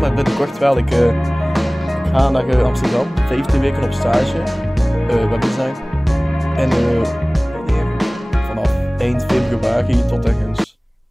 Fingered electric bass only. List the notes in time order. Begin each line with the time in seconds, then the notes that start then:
Already playing: G#1
0.76 C#2
0.91 D#2
2.06 D#2
2.53 A#1
3.49 F#1
4.64 F#1
4.77 A#1
5.11 G#1
5.93 C#2
6.07 D#2
7.22 D#2
7.69 A#1
8.65 F#1
9.80 F#1
9.93 A#1
10.27 G#1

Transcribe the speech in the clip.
maar binnenkort wel. Ik, ik ga naar eh, Amsterdam, 15 weken op stage, eh, webdesign. En eh, wanneer? Vanaf eind februari tot ergens,